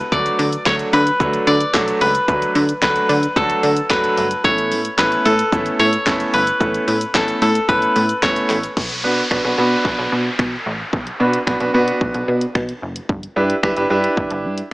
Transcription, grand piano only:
0.12 0.46 F#3 medium
0.12 0.46 A3 medium
0.12 0.46 D4 medium
0.12 0.46 F#4 medium
0.12 0.46 A4 medium
0.66 1.00 F#3 medium
0.66 1.00 A3 medium
0.66 1.00 D4 medium
0.66 1.00 F#4 medium
0.66 1.00 A4 medium
1.20 1.54 F#3 medium
1.20 1.54 A3 medium
1.20 1.54 D4 medium
1.20 1.54 F#4 medium
1.20 1.54 A4 medium
1.74 2.08 F#3 medium
1.74 2.08 A3 medium
1.74 2.08 D4 medium
1.74 2.08 F#4 medium
1.74 2.08 A4 loud
2.28 2.62 F#3 medium
2.28 2.62 A3 medium
2.28 2.62 D4 medium
2.28 2.62 F#4 medium
2.28 2.62 B4 medium
2.82 3.16 F#3 medium
2.82 3.16 A3 medium
2.82 3.16 D4 medium
2.82 3.16 F#4 medium
2.82 3.16 A4 medium
3.36 3.70 F#3 medium
3.36 3.70 A3 medium
3.36 3.70 D4 medium
3.36 3.70 F#4 medium
3.36 3.70 A4 medium
3.90 4.24 F#3 medium
3.90 4.24 A3 medium
3.90 4.24 D4 medium
3.90 4.24 F#4 medium
3.90 4.24 A4 loud
4.44 4.78 A3 medium
4.44 4.78 B3 medium
4.44 4.78 C#4 medium
4.44 4.78 E4 medium
4.44 4.78 A4 medium
4.98 5.32 A3 medium
4.98 5.32 B3 medium
4.98 5.32 C#4 medium
4.98 5.32 E4 medium
4.98 5.32 A4 medium
5.52 5.86 A3 medium
5.52 5.86 B3 medium
5.52 5.86 C#4 medium
5.52 5.86 E4 medium
5.52 5.86 A4 medium
6.06 6.40 A3 medium
6.06 6.40 B3 medium
6.06 6.40 C#4 medium
6.06 6.40 E4 medium
6.06 6.40 A4 loud
6.60 6.94 A3 medium
6.60 6.94 B3 medium
6.60 6.94 C#4 medium
6.60 6.94 E4 medium
6.60 6.94 A4 medium
7.14 7.48 A3 medium
7.14 7.48 B3 medium
7.14 7.48 C#4 medium
7.14 7.48 E4 medium
7.14 7.48 A4 medium
7.68 8.02 A3 medium
7.68 8.02 B3 medium
7.68 8.02 C#4 medium
7.68 8.02 E4 medium
7.68 8.03 A4 medium
8.22 8.56 A3 loud
8.22 8.56 B3 medium
8.22 8.56 C#4 medium
8.22 8.57 E4 medium
8.22 8.57 A4 loud
9.04 9.21 B3 medium
9.04 9.21 D4 medium
9.04 9.21 F#4 medium
9.04 9.21 B4 medium
9.31 9.39 B3 medium
9.31 9.39 D4 medium
9.31 9.39 F#4 medium
9.31 9.39 B4 loud
9.44 9.53 B3 medium
9.44 9.53 D4 medium
9.44 9.53 F#4 medium
9.44 9.53 B4 medium
9.58 10.25 B3 loud
9.58 10.25 D4 medium
9.58 10.25 F#4 medium
9.58 10.26 B4 loud
11.20 11.37 B3 medium
11.20 11.37 D4 medium
11.20 11.37 F#4 medium
11.20 11.37 B4 medium
11.47 11.55 B3 medium
11.47 11.55 D4 medium
11.47 11.56 F#4 medium
11.47 11.56 B4 loud
11.60 11.69 B3 medium
11.60 11.69 D4 medium
11.60 11.69 F#4 medium
11.60 11.69 B4 loud
11.74 12.41 B3 loud
11.74 12.42 D4 medium
11.74 12.42 F#4 medium
11.74 12.42 B4 loud
13.36 13.53 D4 medium
13.36 13.53 E4 medium
13.36 13.53 G4 medium
13.36 13.53 B4 loud
13.63 13.72 D4 medium
13.63 13.72 E4 medium
13.63 13.72 G4 medium
13.63 13.72 B4 loud
13.76 13.85 D4 medium
13.76 13.85 E4 medium
13.76 13.85 G4 medium
13.76 13.85 B4 loud
13.90 14.58 D4 loud
13.90 14.58 E4 medium
13.90 14.58 G4 medium
13.90 14.58 B4 loud

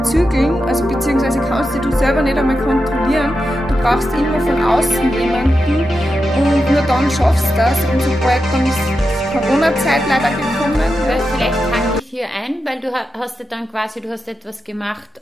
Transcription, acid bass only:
0.05 0.12 A#3 medium
0.16 0.23 A#3 medium
0.27 0.35 A#3 medium
0.38 0.46 A#3 medium
0.49 0.57 A#3 medium
0.60 0.68 A#3 medium
0.71 0.79 A#3 medium
0.82 0.90 A#3 medium
0.93 1.01 A#3 medium
1.04 1.12 A#3 medium
1.15 1.23 A#3 medium
1.26 1.34 A#3 medium
1.37 1.45 A#3 medium
1.48 1.56 A#3 medium
1.59 1.67 A#3 medium
1.71 1.78 A#3 medium
1.81 1.89 A#3 medium
1.93 2.00 A3 medium
2.04 2.11 A3 medium
2.15 2.22 A3 medium
2.26 2.33 A3 medium
2.37 2.44 A3 medium
2.48 2.55 A3 medium
2.59 2.66 A3 medium
2.70 2.77 A3 medium
2.81 2.88 A3 medium
2.92 2.99 A3 medium
3.03 3.10 A3 medium
3.14 3.21 A3 medium
3.25 3.32 A3 medium
3.36 3.43 A3 medium
3.47 3.54 A3 medium
3.58 3.65 A3 medium
3.69 3.76 A3 medium
3.80 3.87 A3 medium
3.91 3.98 A3 medium
4.02 4.09 A3 medium
4.13 4.21 A3 medium
4.24 4.32 A3 medium
4.35 4.43 A3 medium
4.46 4.54 A3 medium
4.57 4.65 A3 medium
4.68 4.76 A3 medium
4.79 4.87 A3 medium
4.90 4.98 A3 medium
5.01 5.09 A3 medium
5.12 5.20 A3 medium
5.23 5.31 A3 medium
5.34 5.42 A3 medium
5.45 5.53 G3 medium
5.56 5.64 G3 medium
5.67 5.75 G3 medium
5.78 5.86 G3 medium
5.89 5.97 G3 medium
6.00 6.08 G3 medium
6.12 6.19 G3 medium
6.23 6.30 G3 medium
6.34 6.41 G3 medium
6.45 6.52 G3 medium
6.56 6.63 G3 medium
6.67 6.74 G3 medium
6.78 6.85 G3 medium
6.89 6.96 G3 medium
7.00 7.07 G3 medium
7.11 7.18 G3 medium
7.22 7.29 G3 medium
7.33 7.40 G3 medium
7.44 7.51 G3 medium
7.55 7.62 G3 medium
7.66 7.73 G3 medium
7.77 7.85 G3 medium
7.88 7.96 G3 medium
7.99 8.07 G3 medium
8.10 8.18 G3 medium
8.21 8.29 G3 medium
8.32 8.40 G3 medium
8.43 8.51 G3 medium
8.54 8.62 G3 medium
8.65 8.73 G3 medium
8.76 8.84 G3 medium
8.87 8.95 G3 medium
8.98 9.06 G3 medium
9.09 9.17 G3 medium
9.20 9.28 G3 medium
9.31 9.39 G3 medium
9.42 9.50 G3 medium
9.54 9.61 G3 medium
9.65 9.72 G3 medium
9.76 9.83 G3 medium
9.87 9.94 G3 medium
9.98 10.05 G3 medium
10.09 10.16 G3 medium
10.20 10.27 G3 medium
10.31 10.38 G3 medium
10.42 10.49 G3 medium
10.53 10.60 G3 medium
10.64 10.71 G3 medium
10.75 10.82 A3 medium
10.86 10.93 A3 medium
10.97 11.04 A3 medium
11.08 11.15 A3 medium
11.19 11.26 A3 medium
11.30 11.37 A3 medium
11.41 11.48 A3 medium
11.52 11.59 A3 medium
11.63 11.71 A3 medium
11.74 11.82 A3 medium
11.85 11.93 A3 medium
11.96 12.00 A3 medium

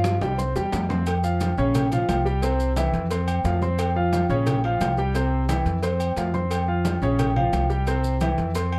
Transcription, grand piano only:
0.00 0.16 F3 medium
0.00 0.16 F4 medium
0.00 0.16 F5 medium
0.21 0.35 G3 medium
0.21 0.35 G4 medium
0.21 0.36 G5 medium
0.38 0.52 C4 medium
0.38 0.52 C5 medium
0.38 0.53 C6 medium
0.56 0.84 G3 medium
0.56 0.84 G4 medium
0.56 0.84 G5 medium
0.89 1.03 C4 medium
0.89 1.03 C5 medium
0.89 1.04 C6 medium
1.23 1.51 F3 medium
1.23 1.52 F4 medium
1.23 1.52 F5 medium
1.58 1.86 C#3 medium
1.58 1.86 C#4 medium
1.58 1.86 C#5 medium
1.92 2.20 F3 medium
1.92 2.20 F4 medium
1.92 2.20 F5 medium
2.25 2.39 G3 medium
2.25 2.40 G4 medium
2.25 2.40 G5 medium
2.43 2.71 C3 medium
2.43 2.71 C4 medium
2.43 2.71 C5 medium
2.77 3.05 E3 medium
2.77 3.05 E4 medium
2.77 3.05 E5 medium
3.11 3.39 C4 medium
3.11 3.39 C5 medium
3.11 3.39 C6 medium
3.45 3.58 F3 medium
3.45 3.59 F4 medium
3.45 3.59 F5 medium
3.62 3.90 C4 medium
3.62 3.90 C5 medium
3.62 3.90 C6 medium
3.96 4.23 F3 medium
3.96 4.24 F4 medium
3.96 4.24 F5 medium
4.30 4.57 C#3 medium
4.30 4.58 C#4 medium
4.30 4.58 C#5 loud
4.64 4.92 F3 medium
4.64 4.92 F4 medium
4.64 4.92 F5 medium
4.98 5.12 G3 medium
4.98 5.12 G4 medium
4.98 5.12 G5 medium
5.15 5.43 C3 medium
5.15 5.43 C4 medium
5.15 5.43 C5 medium
5.50 5.77 E3 medium
5.50 5.77 E4 medium
5.50 5.77 E5 medium
5.83 6.11 C4 medium
5.83 6.11 C5 medium
5.83 6.11 C6 medium
6.17 6.31 F3 medium
6.17 6.31 F4 medium
6.17 6.31 F5 medium
6.34 6.62 C4 medium
6.34 6.62 C5 medium
6.34 6.62 C6 medium
6.68 6.96 F3 medium
6.68 6.96 F4 medium
6.68 6.96 F5 medium
7.02 7.30 C#3 loud
7.02 7.30 C#4 medium
7.02 7.31 C#5 medium
7.36 7.64 F3 medium
7.36 7.64 F4 medium
7.36 7.64 F5 medium
7.70 7.84 G3 medium
7.70 7.84 G4 medium
7.70 7.84 G5 medium
7.87 8.15 C3 medium
7.87 8.15 C4 medium
7.87 8.16 C5 medium
8.21 8.49 E3 medium
8.21 8.50 E4 medium
8.21 8.50 E5 medium
8.55 8.79 C4 medium
8.55 8.79 C5 medium
8.55 8.79 C6 medium

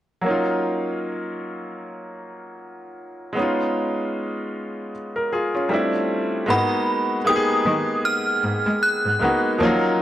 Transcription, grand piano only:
0.21 3.31 F#3 medium
0.21 3.32 A#3 medium
0.26 3.33 C#4 medium
0.26 3.34 D#4 medium
0.31 3.36 F4 medium
3.33 5.65 G#3 medium
3.33 5.66 B3 medium
3.37 4.90 C#4 medium
3.37 4.91 D#4 medium
3.42 4.92 F4 medium
5.16 5.31 A#4 medium
5.32 5.53 F4 medium
5.32 5.54 G#4 medium
5.54 5.92 C#4 soft
5.54 5.91 F4 medium
5.69 6.48 G3 medium
5.69 6.48 A3 medium
5.69 6.49 C4 medium
5.69 6.50 D4 medium
5.74 6.50 E4 medium
6.46 7.16 G#3 medium
6.46 7.16 A#3 medium
6.46 7.17 B3 medium
6.46 7.17 D#4 medium
6.51 7.18 F#4 medium
7.25 8.61 G#3 medium
7.25 8.62 A#3 medium
7.25 8.62 B3 medium
7.25 8.63 D#4 medium
7.29 7.35 G4 medium
7.36 8.67 G#4 medium
9.19 9.55 G#3 medium
9.19 9.55 A#3 medium
9.19 9.56 B3 medium
9.19 9.56 D#4 medium
9.24 9.57 F#4 medium
9.58 9.67 F3 medium
9.58 10.02 A#3 medium
9.58 10.02 C#4 medium
9.58 10.02 D#4 medium
9.63 10.02 F#3 medium
9.63 10.02 F4 medium

